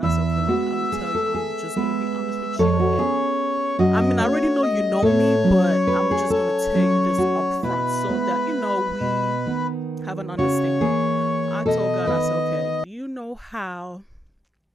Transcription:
<<
  \new Staff \with { instrumentName = "Bandoneon" } { \time 6/8 \key e \major \tempo 4. = 46 e''2. | cis''4. dis''8 cis''8 dis''8 | cis''4. cis''4. | b'2~ b'16 r8. |
cis''4. dis''4. | }
  \new Staff \with { instrumentName = "Nylon-string guitar" } { \time 6/8 \key e \major << { e'8 fis'8 gis'16 a'16 gis'8 b'4 | a'16 fis'16 gis'4 fis'4. | a'4 b'16 gis'16 a'4 fis'8 | e'4. r4. |
fis'8 gis'4 a'8 b'4 | } \\ { e,8 <gis b>4. <gis b>4 | eis,8 <b cis'>4 fis,8 <a cis'>4 | a,8 <fis cis'>4. <fis cis'>4 | b,8 <gis b>4 b,8 <dis b>4 |
cis8 <e ais>4 b,8 <dis b>4 | } >> }
>>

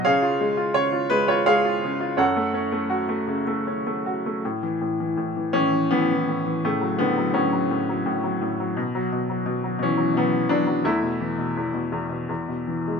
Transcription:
<<
  \new Staff \with { instrumentName = "Upright piano" } { \time 3/4 \key fis \minor \tempo 4 = 84 eis''4 cis''8 b'16 cis''16 eis''4 | fis''2~ fis''8 r8 | \key a \major r4. cis'8 b4 | a8 b8 cis'4. r8 |
r4. cis'8 b8 d'8 | e'2~ e'8 r8 | }
  \new Staff \with { instrumentName = "Upright piano" } { \clef bass \time 3/4 \key fis \minor << { <gis' cis''>4. r8 <gis' cis''>4 | <a' cis''>2~ <a' cis''>8 r8 | \key a \major r4. e8 e4 | cis8 d8 fis4. r8 |
r4. e8 fis8 fis8 | a2~ a8 r8 | } \\ { cis16 eis'16 gis16 eis'16 cis16 eis'16 gis16 eis'16 gis16 eis'16 cis16 eis'16 | fis,16 a16 cis'16 a16 fis'16 a16 cis16 a16 cis'16 a16 fis'16 a16 | a,16 e16 a,16 e16 a,16 e16 a,16 e16 a,16 e16 a,16 e16 | a,16 fis16 a,16 fis16 a,16 fis16 a,16 fis16 a,16 fis16 a,16 fis16 |
b,16 fis16 b,16 fis16 b,16 fis16 b,16 fis16 b,16 fis16 b,16 fis16 | e,16 b,16 e16 b,16 e,16 b,16 e,16 b,16 e,16 b,16 e16 gis16 | } >> }
>>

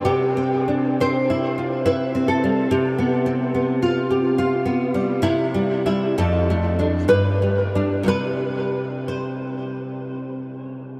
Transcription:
\new Staff \with { instrumentName = "Nylon-string guitar" } { \time 3/4 \key c \major \tempo 4 = 65 << { g'4 c''4 b'8 a'8 | g'2~ g'8 r8 | e'4 a'4 b'4 | b'4 c''4. r8 | } \\ { \tuplet 3/2 { c8 c'8 d'8 c'8 e'8 f'8 e'8 c'8 g8 } | \tuplet 3/2 { c8 b8 c'8 b8 f'8 g'8 f'8 b8 g8 } | \tuplet 3/2 { c8 g8 <g e'>8 f,8 a8 <a d'>8 g,8 g8 <g d'>8 } | <c g e'>2. | } >> }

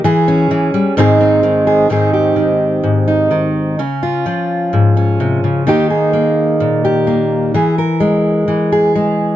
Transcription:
\new Staff \with { instrumentName = "Steel-string acoustic guitar" } { \time 4/4 \key aes \major \tempo 4 = 128 << { aes'8 des'4. <ees c' ees' aes'>8 c'4 aes'8 | <ees c' ees' aes'>8 g'2 ees'4. | des'8 f'2 des'4. | <bes ees' g'>8 aes'2 g'4. |
gis'8 bes'2 gis'4. | } \\ { fes4 fes8 g8 aes,4 ees4 | aes,4 ees4 aes,4 ees4 | des4 f4 aes,4 c8 des8 | ees4 bes4 bes,4 bes4 |
e4 gis4 e4 gis4 | } >> }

